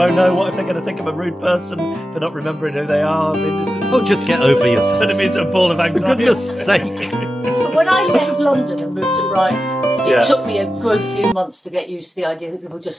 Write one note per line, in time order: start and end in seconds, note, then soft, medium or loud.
0.07 1.00 C3 medium
0.07 0.52 G3 medium
0.07 0.37 C4 medium
0.07 1.77 E4 medium
0.07 0.53 G4 medium
0.38 1.92 C4 medium
0.52 1.45 G3 medium
0.52 1.92 A4 medium
0.99 1.93 G2 medium
1.46 2.40 G3 medium
1.78 1.92 E4 medium
1.94 2.88 C3 medium
2.41 3.34 G3 medium
2.41 3.34 G4 soft
2.88 3.81 G2 medium
3.34 4.28 G3 medium
3.34 3.65 G4 medium
3.67 3.81 A#4 loud
3.81 4.75 G2 medium
3.81 4.12 G4 loud
4.13 4.28 A#4 medium
4.28 5.22 B3 medium
4.28 4.60 B4 medium
4.61 4.76 D5 loud
4.76 5.70 G2 medium
4.76 7.12 D5 medium
5.23 5.69 B3 medium
5.72 6.64 G2 medium
6.18 7.58 B3 medium
6.65 7.12 G2 medium
7.12 7.43 B2 medium
7.12 7.43 A#4 medium
7.44 7.61 C3 medium
7.44 7.60 B4 medium
7.60 8.53 D3 medium
7.60 7.91 A#4 medium
7.91 8.07 C5 medium
8.08 9.02 F#3 medium
8.08 8.86 D5 medium
8.54 9.47 D3 medium
9.02 9.48 F#3 medium
9.02 9.33 C5 medium
9.35 9.50 D5 medium
9.50 10.44 C3 medium
9.50 9.96 C4 soft
9.50 11.32 E4 soft
9.50 9.83 G4 soft
9.50 10.30 C5 medium
9.83 9.98 D5 medium
9.97 11.32 C4 medium
9.97 10.76 E5 medium
10.44 10.91 G2 medium
10.92 11.23 B2 medium
10.92 11.32 G4 medium
11.24 11.32 A2 medium
11.24 11.32 A#4 loud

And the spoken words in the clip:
Oh no! What if they're going to think I'm a rude person for not remembering who they are? I mean, this is. This Oh, is- just get over yourself. Turning me into a ball of anxiety. For anxiety. goodness sake. when I left London and moved to Brighton, it Yeah. took me a good few months to get used to the idea that people just